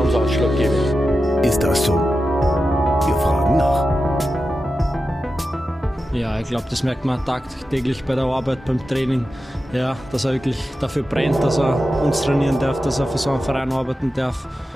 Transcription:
0, 0, Header, 1, 4, 480
1, 0, Start_track
1, 0, Key_signature, 4, "minor"
1, 0, Tempo, 500000
1, 13058, End_track
2, 0, Start_track
2, 0, Title_t, "Analog synth pad"
2, 0, Program_c, 0, 89
2, 0, Note_on_c, 0, 61, 60
2, 0, Note_on_c, 0, 64, 59
2, 0, Note_on_c, 0, 66, 63
2, 0, Note_on_c, 0, 75, 75
2, 4068, Note_off_c, 0, 61, 0
2, 4071, Note_off_c, 0, 75, 0
2, 4075, Note_off_c, 0, 66, 0
2, 4076, Note_off_c, 0, 64, 0
2, 13058, End_track
3, 0, Start_track
3, 0, Title_t, "Synth drone"
3, 0, Program_c, 1, 95
3, 0, Note_on_c, 1, 37, 66
3, 0, Note_on_c, 1, 49, 67
3, 4065, Note_off_c, 1, 49, 0
3, 4067, Note_off_c, 1, 37, 0
3, 4077, Note_on_c, 1, 49, 72
3, 4078, Note_on_c, 1, 37, 76
3, 13058, Note_off_c, 1, 37, 0
3, 13058, Note_off_c, 1, 49, 0
3, 13058, End_track
4, 0, Start_track
4, 0, Title_t, "Tam-tam"
4, 10714, Note_on_c, 9, 52, 73
4, 10810, Note_off_c, 9, 52, 0
4, 13058, End_track
0, 0, End_of_file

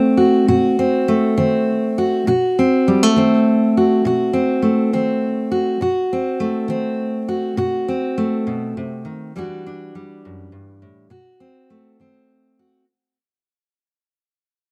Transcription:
0, 0, Header, 1, 2, 480
1, 0, Start_track
1, 0, Tempo, 588813
1, 1855, Time_signature, 12, 3, 24, 8
1, 11996, End_track
2, 0, Start_track
2, 0, Title_t, "Steel-string acoustic guitar"
2, 0, Program_c, 0, 25
2, 0, Note_on_c, 0, 51, 56
2, 0, Note_on_c, 0, 57, 57
2, 0, Note_on_c, 0, 60, 55
2, 0, Note_on_c, 0, 66, 59
2, 108, Note_off_c, 0, 51, 0
2, 139, Note_off_c, 0, 66, 0
2, 142, Note_on_c, 0, 66, 49
2, 391, Note_off_c, 0, 66, 0
2, 394, Note_on_c, 0, 47, 63
2, 395, Note_on_c, 0, 66, 55
2, 640, Note_off_c, 0, 60, 0
2, 643, Note_on_c, 0, 60, 51
2, 836, Note_off_c, 0, 47, 0
2, 879, Note_off_c, 0, 57, 0
2, 882, Note_on_c, 0, 57, 59
2, 1118, Note_off_c, 0, 60, 0
2, 1121, Note_on_c, 0, 51, 57
2, 1121, Note_on_c, 0, 60, 56
2, 1561, Note_off_c, 0, 51, 0
2, 1612, Note_off_c, 0, 66, 0
2, 1615, Note_on_c, 0, 66, 52
2, 1852, Note_on_c, 0, 47, 67
2, 1854, Note_off_c, 0, 66, 0
2, 1858, Note_on_c, 0, 66, 60
2, 1877, Note_off_c, 0, 57, 0
2, 1877, Note_off_c, 0, 60, 0
2, 2109, Note_on_c, 0, 60, 52
2, 2287, Note_off_c, 0, 47, 0
2, 2346, Note_on_c, 0, 55, 57
2, 2469, Note_off_c, 0, 55, 0
2, 2469, Note_on_c, 0, 57, 41
2, 2578, Note_on_c, 0, 51, 59
2, 2586, Note_off_c, 0, 60, 0
2, 2589, Note_on_c, 0, 60, 54
2, 3010, Note_off_c, 0, 51, 0
2, 3073, Note_off_c, 0, 66, 0
2, 3076, Note_on_c, 0, 66, 52
2, 3302, Note_on_c, 0, 47, 70
2, 3311, Note_off_c, 0, 66, 0
2, 3315, Note_on_c, 0, 66, 59
2, 3523, Note_off_c, 0, 60, 0
2, 3533, Note_on_c, 0, 60, 59
2, 3732, Note_off_c, 0, 47, 0
2, 3760, Note_off_c, 0, 57, 0
2, 3770, Note_on_c, 0, 57, 53
2, 4013, Note_off_c, 0, 60, 0
2, 4021, Note_on_c, 0, 51, 57
2, 4025, Note_on_c, 0, 60, 56
2, 4452, Note_off_c, 0, 51, 0
2, 4492, Note_off_c, 0, 66, 0
2, 4496, Note_on_c, 0, 66, 52
2, 4706, Note_off_c, 0, 57, 0
2, 4712, Note_off_c, 0, 60, 0
2, 4736, Note_on_c, 0, 47, 64
2, 4742, Note_off_c, 0, 66, 0
2, 4746, Note_on_c, 0, 66, 62
2, 4995, Note_on_c, 0, 60, 52
2, 5170, Note_off_c, 0, 47, 0
2, 5218, Note_on_c, 0, 57, 62
2, 5447, Note_on_c, 0, 51, 63
2, 5450, Note_off_c, 0, 60, 0
2, 5460, Note_on_c, 0, 60, 55
2, 5885, Note_off_c, 0, 51, 0
2, 5935, Note_off_c, 0, 66, 0
2, 5939, Note_on_c, 0, 66, 54
2, 6173, Note_on_c, 0, 47, 75
2, 6177, Note_off_c, 0, 66, 0
2, 6180, Note_on_c, 0, 66, 60
2, 6419, Note_off_c, 0, 60, 0
2, 6427, Note_on_c, 0, 60, 57
2, 6608, Note_off_c, 0, 47, 0
2, 6656, Note_off_c, 0, 57, 0
2, 6665, Note_on_c, 0, 57, 58
2, 6903, Note_on_c, 0, 47, 61
2, 7140, Note_off_c, 0, 47, 0
2, 7150, Note_on_c, 0, 48, 63
2, 7376, Note_on_c, 0, 51, 56
2, 7384, Note_off_c, 0, 48, 0
2, 7592, Note_off_c, 0, 57, 0
2, 7593, Note_off_c, 0, 60, 0
2, 7617, Note_off_c, 0, 51, 0
2, 7627, Note_on_c, 0, 40, 66
2, 7631, Note_on_c, 0, 55, 57
2, 7636, Note_on_c, 0, 52, 54
2, 7645, Note_on_c, 0, 62, 58
2, 7647, Note_off_c, 0, 66, 0
2, 7650, Note_on_c, 0, 66, 68
2, 7869, Note_off_c, 0, 62, 0
2, 7879, Note_on_c, 0, 62, 55
2, 8054, Note_off_c, 0, 40, 0
2, 8104, Note_off_c, 0, 55, 0
2, 8112, Note_on_c, 0, 55, 59
2, 8357, Note_on_c, 0, 42, 55
2, 8573, Note_off_c, 0, 42, 0
2, 8577, Note_on_c, 0, 43, 60
2, 8816, Note_off_c, 0, 43, 0
2, 8820, Note_on_c, 0, 45, 60
2, 9036, Note_off_c, 0, 52, 0
2, 9037, Note_off_c, 0, 62, 0
2, 9042, Note_off_c, 0, 66, 0
2, 9047, Note_off_c, 0, 45, 0
2, 9050, Note_on_c, 0, 47, 73
2, 9057, Note_on_c, 0, 66, 61
2, 9063, Note_off_c, 0, 55, 0
2, 9295, Note_on_c, 0, 60, 56
2, 9484, Note_off_c, 0, 47, 0
2, 9539, Note_on_c, 0, 57, 51
2, 9774, Note_off_c, 0, 60, 0
2, 9779, Note_on_c, 0, 51, 52
2, 9787, Note_on_c, 0, 60, 52
2, 10208, Note_off_c, 0, 51, 0
2, 10254, Note_off_c, 0, 66, 0
2, 10265, Note_on_c, 0, 66, 52
2, 10466, Note_off_c, 0, 57, 0
2, 10470, Note_off_c, 0, 60, 0
2, 10470, Note_off_c, 0, 66, 0
2, 11996, End_track
0, 0, End_of_file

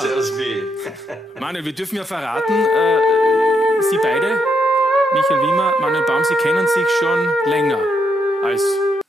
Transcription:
0, 0, Header, 1, 2, 480
1, 0, Start_track
1, 0, Key_signature, -2, "minor"
1, 0, Tempo, 500000
1, 8653, End_track
2, 0, Start_track
2, 0, Title_t, "Duduk"
2, 0, Program_c, 0, 69
2, 0, Note_on_c, 0, 67, 79
2, 918, Note_off_c, 0, 67, 0
2, 2252, Note_on_c, 0, 70, 62
2, 2350, Note_on_c, 0, 69, 90
2, 2364, Note_off_c, 0, 70, 0
2, 3637, Note_on_c, 0, 67, 75
2, 3651, Note_off_c, 0, 69, 0
2, 3821, Note_on_c, 0, 69, 69
2, 3835, Note_off_c, 0, 67, 0
2, 3973, Note_on_c, 0, 70, 72
2, 3987, Note_off_c, 0, 69, 0
2, 4105, Note_off_c, 0, 70, 0
2, 4120, Note_on_c, 0, 70, 66
2, 4256, Note_off_c, 0, 70, 0
2, 4274, Note_on_c, 0, 72, 90
2, 4744, Note_off_c, 0, 72, 0
2, 4744, Note_on_c, 0, 73, 90
2, 4869, Note_off_c, 0, 73, 0
2, 4869, Note_on_c, 0, 72, 90
2, 5003, Note_off_c, 0, 72, 0
2, 5003, Note_on_c, 0, 73, 90
2, 5128, Note_off_c, 0, 73, 0
2, 5128, Note_on_c, 0, 72, 90
2, 5634, Note_on_c, 0, 70, 81
2, 5648, Note_off_c, 0, 72, 0
2, 7121, Note_on_c, 0, 69, 68
2, 7135, Note_off_c, 0, 70, 0
2, 7425, Note_on_c, 0, 68, 67
2, 7440, Note_off_c, 0, 69, 0
2, 7608, Note_off_c, 0, 68, 0
2, 7608, Note_on_c, 0, 67, 67
2, 8653, Note_off_c, 0, 67, 0
2, 8653, End_track
0, 0, End_of_file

